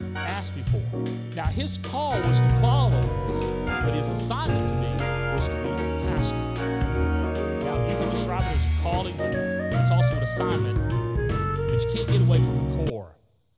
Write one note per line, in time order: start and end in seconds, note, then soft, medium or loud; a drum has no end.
0.00 0.63 F#2 medium
0.14 0.23 D#4 medium
0.14 0.23 A#4 medium
0.14 0.23 C#5 medium
0.14 0.23 F#5 medium
0.28 cross-stick medium
0.28 hi-hat pedal medium
0.28 ride medium
0.67 1.41 A#2 medium
0.67 kick soft
0.67 ride medium
0.92 1.04 D#3 medium
0.92 1.05 F#3 medium
0.92 1.05 A#3 medium
0.92 1.05 C#4 medium
0.92 1.05 F#4 medium
1.06 hi-hat pedal soft
1.06 ride medium
1.32 ride soft
1.45 2.06 F#2 medium
1.45 kick soft
1.45 ride medium
1.84 cross-stick medium
1.84 hi-hat pedal medium
1.84 ride medium
2.10 2.23 A#1 medium
2.10 2.48 F#3 medium
2.10 2.60 B3 medium
2.10 2.48 B3 medium
2.10 2.60 D#4 medium
2.10 2.48 D#4 medium
2.10 2.60 A#4 medium
2.10 2.48 A#4 medium
2.10 2.60 F#5 medium
2.10 ride soft
2.23 2.98 B1 medium
2.23 kick soft
2.23 ride medium
2.49 2.88 D#3 medium
2.49 2.88 A#3 medium
2.49 2.88 B3 medium
2.49 2.88 F#4 medium
2.49 kick medium
2.49 ride medium
2.63 hi-hat pedal medium
2.89 3.03 A#3 medium
2.89 3.03 D#4 medium
2.89 3.03 F#4 medium
2.89 3.03 C#5 medium
2.89 ride soft
3.02 3.63 F#1 medium
3.02 3.29 F#3 medium
3.02 3.29 A#3 medium
3.02 3.29 D#4 medium
3.02 3.29 B4 medium
3.02 kick soft
3.02 ride medium
3.27 3.78 D#3 medium
3.27 3.78 F#3 medium
3.27 3.69 F#3 medium
3.27 3.78 B3 medium
3.27 3.68 B3 medium
3.27 3.69 D#4 medium
3.27 3.79 F#4 medium
3.27 3.78 A#4 medium
3.27 3.69 A#4 medium
3.41 cross-stick medium
3.41 hi-hat pedal medium
3.41 ride medium
3.67 3.79 F2 medium
3.67 3.82 D#3 medium
3.67 3.81 A#3 medium
3.67 3.82 B3 medium
3.67 3.76 D4 medium
3.67 3.82 F#4 medium
3.67 3.76 G#4 medium
3.67 3.76 A#4 medium
3.67 3.76 F5 loud
3.67 ride soft
3.81 4.42 A#1 medium
3.81 4.19 F3 medium
3.81 4.18 A#3 medium
3.81 4.18 D4 medium
3.81 4.18 G#4 medium
3.81 kick soft
3.81 ride medium
4.06 4.19 D3 medium
4.06 4.19 F3 soft
4.06 4.19 G#3 medium
4.06 4.19 A#3 soft
4.06 4.20 F4 medium
4.19 hi-hat pedal soft
4.19 ride medium
4.44 4.58 G#1 medium
4.44 4.57 D3 medium
4.44 4.58 F3 medium
4.44 4.96 F3 medium
4.44 4.58 G#3 soft
4.44 4.58 A#3 medium
4.44 4.96 A#3 medium
4.44 4.96 D4 medium
4.44 4.58 F4 medium
4.44 ride soft
4.48 4.96 G#4 medium
4.59 5.34 F1 medium
4.59 kick soft
4.59 ride medium
4.98 5.39 G#3 medium
4.98 5.38 D4 medium
4.98 5.39 D4 medium
4.98 5.38 F4 medium
4.98 5.38 G#4 medium
4.98 5.38 A#4 medium
4.98 5.39 A#4 medium
4.98 5.38 F5 medium
4.98 cross-stick medium
4.98 hi-hat pedal medium
4.98 ride medium
5.38 5.99 D#2 medium
5.38 5.65 A#3 medium
5.38 5.64 D#4 medium
5.38 5.65 F#4 medium
5.38 5.65 C#5 medium
5.38 kick soft
5.38 ride medium
5.63 5.75 D#3 medium
5.63 5.75 F#3 medium
5.63 5.77 F#3 medium
5.63 5.76 A#3 medium
5.63 5.76 C#4 medium
5.63 5.77 C#4 medium
5.63 5.77 D#4 medium
5.63 5.76 F#4 medium
5.63 5.77 A#4 medium
5.77 6.14 F#3 medium
5.77 6.14 C#4 medium
5.77 6.14 D#4 medium
5.77 6.15 A#4 medium
5.77 hi-hat pedal soft
5.77 ride medium
6.01 6.15 C#2 medium
6.01 6.14 D#3 medium
6.01 6.15 F#3 medium
6.01 6.15 A#3 medium
6.01 6.15 C#4 medium
6.01 6.15 F#4 medium
6.16 6.91 A#1 medium
6.16 6.54 F#3 medium
6.16 6.54 C#4 medium
6.16 6.54 D#4 medium
6.16 6.54 G#4 medium
6.16 kick soft
6.16 ride medium
6.55 6.82 D#3 medium
6.55 6.82 A#3 medium
6.55 6.81 C#4 medium
6.55 7.16 D#4 medium
6.55 6.81 F#4 medium
6.55 7.16 A#4 medium
6.55 7.16 C#5 medium
6.55 7.16 F#5 medium
6.55 cross-stick medium
6.55 hi-hat pedal medium
6.55 ride medium
6.81 7.23 F#3 medium
6.81 7.22 C#4 medium
6.81 7.22 D#4 medium
6.81 7.22 A#4 loud
6.81 kick medium
6.81 ride medium
6.95 7.57 D#2 medium
6.95 7.18 D#3 medium
6.95 7.18 F#3 soft
6.95 7.19 A#3 medium
6.95 7.19 C#4 medium
6.95 7.19 F#4 medium
7.23 7.61 A#3 medium
7.23 7.62 D#4 medium
7.23 7.62 F#4 medium
7.23 7.62 C#5 medium
7.34 7.58 D#3 medium
7.34 7.58 F#3 soft
7.34 7.58 A#3 soft
7.34 7.59 C#4 soft
7.34 7.59 G#4 medium
7.34 hi-hat pedal soft
7.34 ride medium
7.60 8.40 A#3 medium
7.60 8.40 F4 medium
7.60 8.40 G#4 medium
7.60 8.40 D5 medium
7.60 muted upright bass stroke soft
7.60 ride medium
7.74 8.49 A#1 medium
7.88 snare medium
7.99 8.12 D3 medium
7.99 8.12 F3 medium
7.99 8.12 G#3 medium
7.99 8.12 A#3 medium
7.99 8.13 F4 medium
7.99 snare medium
8.13 snare medium
8.13 hi-hat pedal medium
8.39 8.48 D#4 medium
8.39 8.48 A#4 medium
8.39 8.48 C#5 medium
8.39 8.48 F#5 medium
8.39 kick medium
8.39 crash medium
8.53 8.91 D#2 medium
8.53 kick soft
8.79 9.16 F#3 medium
8.79 9.16 C#4 medium
8.79 9.16 D#4 medium
8.79 9.16 A#4 medium
8.92 9.30 F2 medium
8.92 kick soft
8.92 snare medium
8.92 hi-hat pedal medium
8.92 ride medium
9.17 9.68 D#3 medium
9.17 9.27 F#3 medium
9.17 9.68 F#3 medium
9.17 9.68 A#3 medium
9.17 9.27 C#4 medium
9.17 9.69 C#4 medium
9.17 9.27 D#4 medium
9.17 9.69 F#4 medium
9.17 9.27 A#4 medium
9.17 9.36 D#5 medium
9.17 ride soft
9.32 9.70 F#2 medium
9.32 9.61 C#5 medium
9.32 kick soft
9.32 ride medium
9.60 9.76 D#5 medium
9.71 10.09 B1 medium
9.71 9.99 F5 loud
9.71 kick soft
9.71 snare medium
9.71 hi-hat pedal medium
9.71 ride medium
9.99 10.15 D5 medium
10.10 10.48 A#1 medium
10.10 10.39 D#5 medium
10.10 kick soft
10.10 ride medium
10.35 10.48 D#3 medium
10.35 10.48 F#3 medium
10.35 10.48 A#3 soft
10.35 10.49 C#4 soft
10.35 10.49 F#4 medium
10.35 10.54 A#4 medium
10.50 10.88 G#1 medium
10.50 10.78 F#4 medium
10.50 kick soft
10.50 snare medium
10.50 hi-hat pedal medium
10.50 ride medium
10.74 11.26 F#3 medium
10.74 11.25 C#4 medium
10.74 11.25 D#4 medium
10.74 10.93 D#4 medium
10.74 11.26 A#4 medium
10.74 kick medium
10.89 11.27 A#1 medium
10.89 11.16 F4 medium
10.89 kick soft
10.89 ride medium
11.15 11.33 G#4 medium
11.15 kick medium
11.29 11.67 F#1 medium
11.29 11.56 A4 medium
11.29 kick soft
11.29 snare medium
11.29 hi-hat pedal medium
11.29 ride medium
11.55 12.04 A#4 medium
11.55 ride soft
11.68 12.06 A#1 medium
11.68 kick soft
11.68 ride medium
11.95 snare soft
12.08 12.46 B1 medium
12.08 kick soft
12.08 snare medium
12.08 hi-hat pedal medium
12.08 ride medium
12.32 12.83 D#3 medium
12.32 12.83 F#3 medium
12.32 12.83 A#3 medium
12.32 12.83 C#4 medium
12.32 12.83 D#4 medium
12.32 12.84 F#4 medium
12.32 12.83 A#4 loud
12.32 ride medium
12.47 12.85 C#2 medium
12.47 kick soft
12.86 12.90 D#2 medium
12.86 kick soft
12.86 snare medium
12.86 hi-hat pedal medium
12.86 ride medium